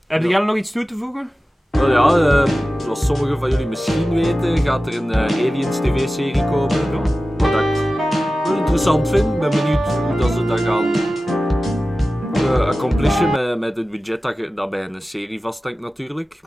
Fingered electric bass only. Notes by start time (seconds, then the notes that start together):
1.76 G#1
2.82 muted fingered electric bass stroke
3.03 A#1
3.88 G#1
4.24 A#1
5.65 muted fingered electric bass stroke
5.86 C2
6.35 A#1
6.71 C2
7.06 A1
7.41 G#1
8.83 A#1
9.17 G#1
9.74 G1
9.89 A#1
10.23 A#1
11.66 G#1
12.00 A#1
12.36 C2
12.57 G#1
12.92 F#1
13.06 F1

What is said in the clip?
Heb Ja. jij nog iets toe te voegen? Wel ja, ehm, zoals sommigen van jullie misschien weten, gaat er een eh, Aliens tv-serie komen. Ja. Wat ik wel interessant vind. Ik ben benieuwd hoe dat ze dat gaan eh accomplishen met, met het budget dat, je- dat bij een serie vasthangt natuurlijk.